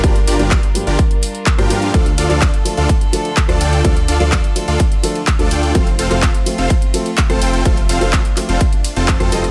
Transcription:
<<
  \new Staff \with { instrumentName = "Supersaw synth" } { \time 4/4 \key d \phrygian \tempo 4 = 126 <d' f' g' bes' d''>16 r16 <d' f' g' bes' d''>16 <d' f' g' bes' d''>8 r8 <d' f' g' bes' d''>16 r4 r16 <d' f' g' bes' g''>16 <d' f' g' bes' f''>8 | <d' f' a' d'' f''>16 r16 <d' f' a' d'' f''>16 <d' f' a' d'' f''>8 r8 <d' f' a' d'' f''>16 r4 r16 <d' f' a' d'' a''>16 <d' f' a' d'' g''>8 | <d' f' a' d'' f''>16 r16 <d' f' a' d'' f''>16 <d' f' a' d'' f''>8 r8 <d' f' a' d'' f''>16 r4 r16 <d' f' a' d'' a''>16 <d' f' a' d'' g''>8 | <c' f' a' c'' f''>16 r16 <c' f' a' c'' f''>16 <c' f' a' c'' f''>8 r8 <c' f' a' c'' f''>16 r4 r16 <c' f' a' c'' a''>16 <c' f' a' c'' g''>8 |
<c' f' a' f''>16 r16 <c' f' a' c'' f''>16 <c' f' a' c'' f''>8 r8 <c' f' a' c'' f''>16 r8. <c' f' a' c'' a''>8 <c' f' a' c'' a''>16 <c' f' a' c'' ees''>16 r16 | }
  \new Staff \with { instrumentName = "String section" } { \time 4/4 \key d \phrygian << { <g d' f' bes'>1 | <d f' a'>1~ | <d f' a'>1 | c'1 |
d'1 | } \\ { r1 | r1 | r1 | a1~ |
a1 | } >> }
  \new Staff \with { instrumentName = "Felt piano" } { \time 4/4 \key d \phrygian <g, f bes d' g'>16 r8 <g, f bes d' g'>16 r8 <g, f bes d' g'>16 r4. <g, f bes d' g'>16 <f bes d' g'>8 | <f a d' a'>16 r8 <f a d' a'>16 r8 <f a d' a'>16 r8. <f a d' a'>16 r8 <f a d' a'>16 r8 | <f a d' a'>16 r8 <f a d' a'>16 r8 <f a d' a'>16 r8. <f a d' a'>16 r8 <f a d' a'>16 r8 | <f a c' a'>16 r8 <f a c' a'>16 r8 <f a c' a'>16 r8. <f a c' a'>16 r8 <f a c' a'>16 r8 |
<f a c' a'>16 r8 <f a c' a'>16 r8 <f a c' a'>16 r4. <f a c' a'>16 <g, f a c' a'>8 | }
  \new Staff \with { instrumentName = "Detuned saw bass" } { \clef bass \time 4/4 \key d \phrygian g,,8 g,,16 g,,16 r8. g,,16 r4 r16 g,16 g,8 | d,8 d,16 d,16 r8. d,16 r4 r16 d,16 d,8 | d,8 d,16 d,16 r8. d,16 r4 r16 d,16 d,8 | f,,8 f,,16 f,,16 r8. f,,16 r4 r16 f,,16 f,,8 |
f,,8 f,,16 f,,16 r8. f,,16 r8. f,,8 f,16 f,,8 | }
  \new DrumStaff \with { instrumentName = "Drums" } \drummode { \time 4/4 <hh bd>16 hh16 hho16 hh16 <hc hh bd ss>16 hh16 hho16 hh16 <hh bd>16 hh16 hho16 hh16 <hc hh bd>16 <hh ss>16 hho16 hh16 | <hh bd cymr>16 hh16 <hho cymr>16 <hc hh>16 <hc hh bd cymr ss>16 hh16 <hho cymr>16 hh16 <hh bd cymr>16 hh16 <hho cymr>16 hh16 <hc hh bd cymr>16 <hh ss>16 <hho cymr>16 hh16 | <hh bd cymr>16 hh16 <hho cymr>16 hh16 <hc hh bd cymr ss>16 hh16 <hho cymr>16 hh16 <hh bd cymr>16 hh16 <hho cymr>16 hh16 <hc hh bd cymr>16 hh16 <hho cymr>16 hh16 | <hh bd cymr>16 hh16 <hho cymr>16 <hc hh>16 <hc hh bd cymr ss>16 hh16 <hho cymr>16 hh16 <hh bd cymr>16 hh16 <hho cymr>16 hh16 <hc hh bd cymr>16 <hh ss>16 <hho cymr>16 hh16 |
<hh bd cymr>16 hh16 <hho cymr>16 hh16 <hc hh bd cymr ss>16 hh16 <hc hho cymr>16 hh16 <hh bd cymr>16 hh16 <hho cymr>16 hh16 <hc hh bd cymr>16 <hh ss>16 <hho cymr>16 hh16 | }
>>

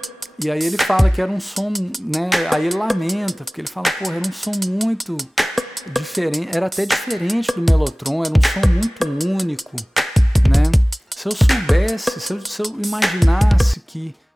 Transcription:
\new DrumStaff \with { instrumentName = "Drums" } \drummode { \time 4/4 \tempo 4 = 157 hh8 hh8 hh8 hho8 <hc hh>8 <hh bd>8 r4 | hh8 hh8 hh8 hh8 <hc hh>8 <hh ss>8 hh8 <hh ss>8 | hh8 hh8 hh8 hh8 <hc hh>8 hh8 hh8 <hh hho>16 hh16 | hh8 hh8 hh8 hh8 <hc hh>8 <hh ss>8 hh8 <hh ss>8 |
hh8 hh8 hh8 hho8 <hc hh>8 hh8 hh8 <hh ss>8 | <hh bd>8 hh8 hh8 hh16 bd16 <hc hh>8 <hh bd ss>8 hh8 <hh ss>8 | hh8 hh8 hh8 hh8 <hc hh>8 <hh bd>8 <hh bd>16 bd16 <hh hho bd>16 hh16 | <hh bd>8 hh8 hh8 hh16 bd16 <hc hh>8 <hh bd ss>8 hh8 <hh ss>8 |
hh8 hh8 hh8 hho8 <hc hh>8 <hh bd>8 <hh bd>16 bd16 <hh bd ss>8 | }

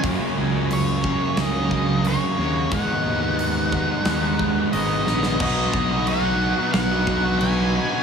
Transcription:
<<
  \new Staff \with { instrumentName = "Lead electric guitar" } { \time 4/4 \key b \lydian \tempo 4 = 90 r4 cis''4 dis''4 cis''4 | fis''2. dis''4 | dis''4 fis''4 fis''4 gis''4 | }
  \new Staff \with { instrumentName = "Overdriven electric guitar" } { \time 4/4 \key b \lydian <fis, cis fis ais cis'>4. <fis ais cis'>8 <fis, cis fis ais cis'>4 <cis fis ais cis'>8 <fis ais cis'>8 | <gis, dis gis b dis'>4. <gis b dis'>8 <gis, dis gis b dis'>4 <dis gis b dis'>8 <gis b dis'>8 | <b, fis b dis' fis'>8 <fis b dis' fis'>16 <b dis' fis'>16 <b, fis b dis' fis'>8. <b dis' fis'>8 <b dis' fis'>16 <fis b dis' fis'>16 <b dis' fis'>16 <b, fis b dis' fis'>8 <fis b dis' fis'>16 <b dis' fis'>16 | }
  \new Staff \with { instrumentName = "Fingered electric bass" } { \clef bass \time 4/4 \key b \lydian fis,16 r16 cis,4. cis,4. dis,8 | gis,16 r16 dis,4. dis,4 gis,,8 ais,,8 | b,,8 b,,4. b,,2 | }
  \new DrumStaff \with { instrumentName = "Drums" } \drummode { \time 4/4 <hho bd>4 hho8 bd8 <hho sn>8 bd8 hho4 | <hho bd>4 hho8 bd8 <hho sn>8 bd8 hho8 sn16 sn16 | <cymc bd>8 bd8 cymc4 <cymc sn>8 bd8 cymc4 | }
>>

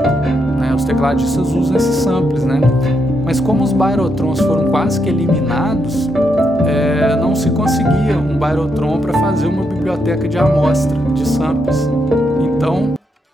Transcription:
\new Staff \with { instrumentName = "Felt piano" } { \time 3/4 \key bes \lydian \tempo 4 = 70 << { f''2 bes'4 | c''2 d''4 | c''4 d''16 e''16 d''8 e''8. g''16 | f''4. a''8 r4 |
d''4. c''8 bes'4 | } \\ { d,16 c'16 d'16 c'16 bes16 c'16 d16 c'16 bes16 c'16 d16 c'16 | c,16 c'16 d'16 c'16 g16 c'16 g,16 c'16 g16 c'16 g,16 c'16 | a,,16 c'16 d'16 c'16 a16 c'16 e,16 c'16 a16 c'16 e,16 c'16 | d,16 d'16 e'16 d'16 a16 d'16 a,16 d'16 a16 d'16 a,16 d'16 |
d,16 c'16 d'16 c'16 bes16 c'16 d16 c'16 bes16 c'16 d16 c'16 | } >> }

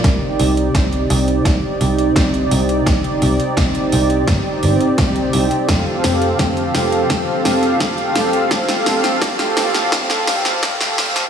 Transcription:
<<
  \new Staff \with { instrumentName = "Analog synth pad" } { \time 4/4 \key c \dorian \tempo 4 = 85 << { <c ees' g' d''>1~ | <c ees' g' d''>1 | <f a' f''>1~ | <f a' f''>1 | } \\ { c'1~ | c'1~ | c'1~ | c'1 | } >> }
  \new Staff \with { instrumentName = "Picked electric bass" } { \clef bass \time 4/4 \key c \dorian c,8 c,8 c,8 c,8 c,8 c,8 c,8 c,8 | c,8 c,8 c,8 c,8 g,,8 g,,8 c,8 c,8 | f,,8 f,,8 f,,8 f,,8 f,,8 f,,8 f,,8 f,,8 | f,,8 f,,8 f,,8 f,,8 c,8 f,,8 f,,8 f,,8 | }
  \new DrumStaff \with { instrumentName = "Drums" } \drummode { \time 4/4 <hh bd sn>8 hho16 hh16 <hh bd sn>16 hh16 hho16 hh16 <hh bd sn>8 hho16 hh16 <hh bd sn>16 hh16 hho16 hh16 | <hh bd sn>16 hh16 hho16 hh16 <hh bd sn>16 hh16 hho16 hh16 <hh bd sn>8 hho16 hh16 <hh bd sn>16 hh16 hho16 hh16 | <hh bd sn>8 <hho sn>16 hh16 <hh bd sn>16 hh16 <hho sn>16 hh16 <hh bd sn>8 <hho sn>16 hh16 <hh bd sn>16 hh16 <hho sn>16 hh16 | <hh bd sn>16 <hh sn>16 <hho sn>16 <hh sn>16 <hh bd sn>16 <hh sn>16 <hho sn>16 <hh sn>16 <hh bd sn>16 sn16 <hho sn>16 <hh sn>16 <hh bd sn>16 <hh sn>16 <hho sn>16 <hh sn>16 | }
>>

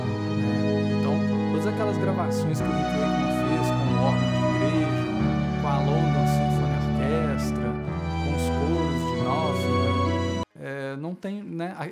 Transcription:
<<
  \new Staff \with { instrumentName = "Violin section" } { \time 6/8 \key d \major \tempo 4. = 46 dis''2~ dis''8 r8 | fis''4 a''8 b''4 g''8 | fis''2~ fis''8 r8 | g''4 b''8 cis'''4 b''8 | }
  \new Staff \with { instrumentName = "Viola section" } { \time 6/8 \key d \major gis'4. b'4. | dis''4. dis''4. | d''4. d''8 e''8 d''8 | r4. cis''4. | }
  \new Staff \with { instrumentName = "Violin section" } { \time 6/8 \key d \major << { b'2. | dis''4. dis''4. | d''2~ d''8. r16 | b'2. | } \\ { gis'2. | fis'4. fis'4. | fis'2~ fis'8. r16 | e'4. e'4. | } >> }
  \new Staff \with { instrumentName = "Harp" } { \time 6/8 \key d \major <gis, b b'>16 dis16 b16 gis'16 b'16 gis'16 b'16 gis'16 b16 dis16 b16 dis16 | b,16 fis16 dis'8 b'16 dis''16 b'8 dis'16 fis16 dis'16 fis16 | d16 a16 d'16 fis'16 a'16 d''16 a'16 fis'16 d'16 a16 d'16 a16 | e8 e'16 g'16 b'16 e''16 b'16 g'16 e'8 e'16 gis16 | }
  \new Staff \with { instrumentName = "Grand piano" } { \time 6/8 \key d \major gis,8 b8 gis'8 dis8 b8 gis'8 | b,,8 dis'8 fis'8 fis,8 dis'8 fis8 | d,8 d'8 fis'8 a,8 d'8 fis'8 | e,8 b8 e'8 b,8 b8 e'8 | }
  \new Staff \with { instrumentName = "Cello section" } { \clef bass \time 6/8 \key d \major gis,2. | b,2. | d,2~ d,8. r16 | e,4. fis,4. | }
>>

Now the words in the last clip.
né? Então, todas aquelas gravações que o Rick Wakeman fez com o órgão de igreja, com a London Symphony Orchestra, com os coros de Nottingham, é, não tem, né?